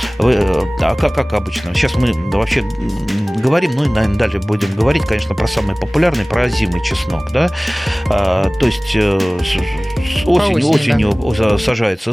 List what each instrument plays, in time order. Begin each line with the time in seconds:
Already playing: 808-style bass A#1, synth keys A#4 A#5
0.03 snare, clap, closed hi-hat
0.13 closed hi-hat
0.22 808-style bass A#1, synth keys G4 G5, kick, closed hi-hat
0.32 closed hi-hat
0.41 808-style bass A#1, synth keys A4 A5, kick, closed hi-hat
0.47 closed hi-hat
0.54 closed hi-hat
0.60 synth keys A#4 A#5, closed hi-hat
0.79 808-style bass D2, synth keys C5 C6, kick, closed hi-hat
0.89 closed hi-hat
0.98 808-style bass D2, synth keys D5 D6, kick, closed hi-hat
1.09 closed hi-hat
1.18 closed hi-hat
1.37 closed hi-hat
1.47 closed hi-hat
1.56 snare, clap, closed hi-hat
1.66 closed hi-hat
1.75 808-style bass D2, synth keys A#4 A#5, kick, closed hi-hat
1.85 closed hi-hat
1.94 808-style bass D2, synth keys C5 C6, kick, closed hi-hat
2.00 closed hi-hat
2.07 closed hi-hat
2.13 closed hi-hat
2.23 808-style bass D3
2.32 808-style bass G1, synth keys A4 A5, kick, closed hi-hat
2.42 closed hi-hat
2.51 808-style bass G1, synth keys A#4 A#5, kick, snare, clap, closed hi-hat
2.61 closed hi-hat
2.70 closed hi-hat
2.89 open hi-hat
3.00 closed hi-hat
3.08 snare, clap, closed hi-hat
3.19 closed hi-hat
3.27 synth keys G4 G5, closed hi-hat
3.38 closed hi-hat
3.47 synth keys A4 A5, closed hi-hat
3.66 synth keys A#4 A#5, closed hi-hat
3.72 closed hi-hat
3.79 closed hi-hat
3.85 808-style bass D2, synth keys C5 C6, kick, closed hi-hat
3.95 closed hi-hat
4.04 808-style bass D2, synth keys D5 D6, kick, closed hi-hat
4.14 closed hi-hat
4.23 closed hi-hat
4.42 808-style bass A2, closed hi-hat
4.52 closed hi-hat
4.61 snare, clap, closed hi-hat
4.71 closed hi-hat
4.81 808-style bass D2, synth keys A#4 A#5, kick, closed hi-hat
4.91 closed hi-hat
5.00 808-style bass D2, synth keys C5 C6, kick, closed hi-hat
5.06 closed hi-hat
5.12 closed hi-hat
5.19 closed hi-hat
5.29 808-style bass F2
5.38 808-style bass A#1, synth keys A4 A5, kick, closed hi-hat
5.48 closed hi-hat
5.57 808-style bass A#1, synth keys A#4 A#5, kick, snare, clap, closed hi-hat
5.67 closed hi-hat
5.76 closed hi-hat
5.95 open hi-hat
6.05 closed hi-hat
6.14 snare, clap, closed hi-hat
6.24 closed hi-hat
6.33 808-style bass A#1, synth keys G4 G5, kick, closed hi-hat
6.44 closed hi-hat
6.53 808-style bass A#1, synth keys A4 A5, kick, closed hi-hat
6.59 closed hi-hat
6.65 closed hi-hat
6.72 synth keys A#4 A#5, closed hi-hat
6.91 808-style bass D2, synth keys C5 C6, kick, closed hi-hat
7.01 closed hi-hat
7.10 808-style bass D2, synth keys D5 D6, kick, closed hi-hat
7.20 closed hi-hat
7.29 closed hi-hat
7.48 closed hi-hat
7.58 closed hi-hat
7.67 snare, clap, closed hi-hat
7.77 closed hi-hat
7.86 808-style bass D2, synth keys A#4 A#5, kick, closed hi-hat
7.97 closed hi-hat
8.05 808-style bass D2, synth keys C5 C6, kick, closed hi-hat
8.12 closed hi-hat
8.18 closed hi-hat
8.25 closed hi-hat
8.35 808-style bass D3
8.44 808-style bass G1, synth keys A4 A5, kick, closed hi-hat
8.54 closed hi-hat
8.63 808-style bass G1, synth keys A#4 A#5, kick, snare, clap, closed hi-hat
8.73 closed hi-hat
8.82 closed hi-hat
9.01 open hi-hat
9.11 closed hi-hat
9.20 snare, clap, closed hi-hat
9.30 closed hi-hat
9.39 808-style bass G1, synth keys G4 G5, kick, closed hi-hat
9.50 closed hi-hat
9.58 808-style bass G1, synth keys A4 A5, kick, closed hi-hat
9.77 synth keys A#4 A#5, closed hi-hat
9.84 closed hi-hat
9.90 closed hi-hat
9.96 808-style bass D2, synth keys C4 C5, kick, closed hi-hat
10.07 closed hi-hat
10.15 808-style bass D2, synth keys D4 D5, kick, closed hi-hat
10.26 closed hi-hat
10.35 closed hi-hat
10.45 closed hi-hat
10.54 808-style bass A2, closed hi-hat
10.73 snare, clap, closed hi-hat
10.83 closed hi-hat
10.92 808-style bass D2, synth keys A#3 A#4, kick, closed hi-hat
11.02 closed hi-hat
11.11 808-style bass D2, synth keys C4 C5, kick, closed hi-hat
11.22 closed hi-hat
11.30 closed hi-hat
11.37 808-style bass F2, closed hi-hat
11.43 closed hi-hat
11.49 808-style bass A#1, synth keys A3 A4, kick, closed hi-hat
11.60 closed hi-hat
11.69 808-style bass A#1, kick